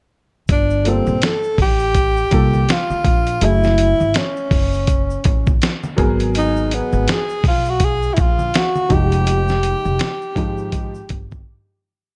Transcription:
0.48 upright bass G1, tenor saxophone D4, kick, closed hi-hat, shaker
0.70 shaker
0.84 upright piano G3 A#3 F4 A4, closed hi-hat, shaker
0.89 tenor saxophone C4
1.07 upright bass A#1, high conga, shaker
1.22 tenor saxophone A4, snare, closed hi-hat, shaker
1.43 shaker
1.58 upright bass A1, tenor saxophone G4, kick, open hi-hat, high conga, low conga, shaker
1.79 shaker
1.94 kick, closed hi-hat, shaker
2.17 shaker
2.31 upright bass C2, upright piano G3 A#3 F4 A4, kick, closed hi-hat, low conga, shaker
2.54 high conga, shaker
2.69 tenor saxophone F4, snare, closed hi-hat, shaker
2.90 muted upright bass stroke, high conga, shaker
3.05 upright bass A#1, kick, closed hi-hat, low conga, shaker
3.27 closed hi-hat, shaker
3.41 upright bass F#1, upright piano F#3 A3 E4 G#4, tenor saxophone E4, closed hi-hat, shaker
3.63 snare, shaker
3.78 closed hi-hat, shaker
4.00 upright bass G#1, high conga, shaker
4.14 tenor saxophone C#4, snare, closed hi-hat, shaker
4.37 shaker
4.51 upright bass F#1, kick, open hi-hat, high conga, low conga, shaker
4.73 shaker
4.87 kick, closed hi-hat, shaker
5.10 shaker
5.24 upright bass A1, kick, closed hi-hat, low conga, shaker
5.47 kick, high conga, shaker
5.62 snare, closed hi-hat, shaker
5.83 high conga, shaker
5.97 upright bass G#1, upright piano F#3 B3 G#4 A#4, kick, closed hi-hat, low conga, shaker
6.20 closed hi-hat, shaker
6.34 tenor saxophone D#4, closed hi-hat, shaker
6.57 shaker
6.71 tenor saxophone B3, closed hi-hat, shaker
6.93 upright bass G#1, high conga, shaker
7.08 tenor saxophone G#4, snare, closed hi-hat, shaker
7.29 shaker
7.44 upright bass B1, kick, open hi-hat, high conga, low conga, shaker
7.48 tenor saxophone F4
7.65 shaker
7.70 tenor saxophone F#4
7.80 kick, closed hi-hat, shaker
7.84 tenor saxophone G#4
8.03 shaker
8.14 upright bass A#1, tenor saxophone E4, kick, closed hi-hat, low conga, shaker
8.21 tenor saxophone F4
8.39 high conga, shaker
8.54 tenor saxophone F#4, snare, closed hi-hat, shaker
8.75 high conga, shaker
8.89 upright bass F1, upright piano F3 G#3 D#4 G4, kick, closed hi-hat, low conga, shaker
8.94 tenor saxophone G4
9.12 closed hi-hat, shaker
9.26 closed hi-hat, shaker
9.48 snare, shaker
9.63 closed hi-hat, shaker
9.85 upright bass F1, high conga, shaker
9.99 snare, closed hi-hat, shaker
10.22 shaker
10.35 upright bass G#1, upright piano F3 G#3 D#4 G4, kick, closed hi-hat, high conga, low conga, shaker
10.58 shaker
10.72 kick, closed hi-hat, high conga, shaker
10.95 shaker
11.09 upright bass G1, kick, closed hi-hat, low conga, shaker
11.31 kick, high conga, shaker

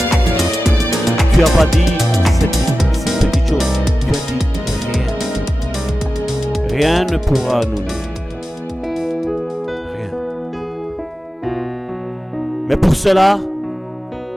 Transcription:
Already playing: string section A#3 G#4 D5, violin section F5
0.00 cabasa
0.12 kick, clap, closed hi-hat, cabasa
0.26 closed hi-hat, low conga, cabasa
0.39 analog synth bass F2, violin section D#5, open hi-hat, cabasa
0.53 closed hi-hat, cabasa
0.65 analog synth bass A#1, electric grand piano F3 A#3 D4 G#4, violin section D5, string section G5, kick, closed hi-hat, cabasa
0.80 closed hi-hat, high conga, cabasa
0.92 electric grand piano F3 A#3 D4 G#4, violin section A#4, open hi-hat, cabasa
1.07 analog synth bass A#2, closed hi-hat, cabasa
1.19 violin section G#4, kick, clap, closed hi-hat, cabasa
1.34 analog synth bass A#1, closed hi-hat, cabasa
1.46 electric grand piano F3 A#3 D4 C5, open hi-hat, high conga, cabasa
1.60 kick, closed hi-hat, low conga, cabasa
1.73 kick, closed hi-hat, cabasa
1.87 closed hi-hat, low conga, cabasa
2.00 analog synth bass A#2, open hi-hat, cabasa
2.14 analog synth bass F2, closed hi-hat, high conga, cabasa
2.26 kick, clap, closed hi-hat, high tom, cabasa
2.41 closed hi-hat, high tom, low conga, cabasa
2.53 analog synth bass A#1, open hi-hat, cabasa
2.67 closed hi-hat, mid tom, cabasa
2.79 analog synth bass C2, electric grand piano G3 C4 D#4 A#4, string section C4 A#4 D#5, kick, closed hi-hat
2.94 closed hi-hat
3.06 electric grand piano G3 C4 D#4 A#4, open hi-hat, high conga
3.21 analog synth bass G1, closed hi-hat
3.33 kick, closed hi-hat
3.48 analog synth bass C2, closed hi-hat, high conga
3.60 electric grand piano G3 C4 D#4 D5, open hi-hat
3.75 closed hi-hat
3.87 analog synth bass C2, kick, closed hi-hat, high conga
4.01 analog synth bass C2, closed hi-hat
4.14 open hi-hat
4.28 closed hi-hat, high conga
4.41 kick, closed hi-hat
4.54 closed hi-hat, low conga
4.67 analog synth bass G1, open hi-hat
4.81 closed hi-hat, high conga
4.94 analog synth bass C2, electric grand piano G3 C4 D#4 A#4, kick, closed hi-hat
5.08 closed hi-hat
5.20 electric grand piano G3 C4 D#4 A#4, open hi-hat, high conga
5.35 analog synth bass G1, closed hi-hat
5.47 kick, closed hi-hat
5.62 analog synth bass C2, closed hi-hat, high conga
5.74 electric grand piano G3 C4 D#4 D5, open hi-hat
5.88 kick, closed hi-hat, low conga
6.01 kick, closed hi-hat, high conga
6.16 closed hi-hat, low conga
6.28 analog synth bass C2, open hi-hat
6.42 closed hi-hat, high conga
6.55 kick, closed hi-hat
6.69 closed hi-hat, low conga
6.82 analog synth bass A#1, open hi-hat
6.96 closed hi-hat, high conga
7.08 analog synth bass A#1, electric grand piano G#3 D4 F4 A#4, string section A#3 G#4 D5, kick, closed hi-hat
7.23 closed hi-hat
7.35 electric grand piano G#3 D4 F4 A#4, open hi-hat, high conga
7.50 analog synth bass A#2, closed hi-hat
7.62 kick, closed hi-hat
7.77 analog synth bass A#1, closed hi-hat, high conga
7.89 electric grand piano G#3 D4 F4 D5, open hi-hat
8.04 closed hi-hat
8.15 analog synth bass A#1, kick, closed hi-hat, high conga
8.30 analog synth bass A#1, closed hi-hat
8.43 open hi-hat
8.57 closed hi-hat, high conga
8.69 kick, closed hi-hat
8.84 closed hi-hat, low conga
8.96 analog synth bass F2, open hi-hat
9.11 closed hi-hat, high conga
9.22 analog synth bass A#1, electric grand piano G#3 D4 F4 A#4, kick, closed hi-hat
9.37 closed hi-hat
9.49 electric grand piano G#3 D4 F4 A#4, open hi-hat, high conga
9.64 analog synth bass A#2, closed hi-hat
9.77 kick, closed hi-hat
9.91 analog synth bass A#1, closed hi-hat, high conga
10.03 electric grand piano G#3 D4 F4 D5, open hi-hat
10.18 kick, closed hi-hat, low conga
10.30 kick, closed hi-hat, high conga
10.44 closed hi-hat, low conga
10.57 analog synth bass A#2, open hi-hat
10.71 analog synth bass F2, closed hi-hat, high conga
10.84 kick, closed hi-hat
10.97 closed hi-hat, low conga
11.11 analog synth bass A#1, open hi-hat
11.25 closed hi-hat, high conga

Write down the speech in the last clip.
rien, tu n'as pas dit cette petite chose. Tu as dit rien. Rien ne pourra nous nuire. Rien. Mais pour cela,